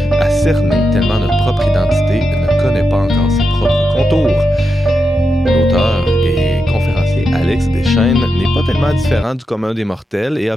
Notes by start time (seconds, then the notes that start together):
Already playing: F1 D4
0.11 G1 D4 D5
0.42 G1
0.70 G1 A#3 D#5
1.02 G1 F4
1.29 G1 F4 F5
1.58 G1 D#4 D5
1.89 G1 D4 D#5
2.21 F1 D4
2.48 G1 D4 D5
2.80 G1
3.09 G1 A#3
3.39 G1 F4
3.65 D5
3.69 G1 F4
3.95 G1 D#4 C5
4.25 G1 D4 D5
4.58 G1 D4
4.86 F1 C4 D5
5.17 F1
5.45 F1 A#3 C5
5.77 F1 F4
6.06 F1 F4 A#4
6.37 F1 D#4
6.67 F1 D4
6.96 G1 D4
7.25 F1 C4
7.55 F1
7.85 F1 A#3
8.14 F1 F4
8.44 F1 F4
8.73 F1 D#4
9.04 F1 D4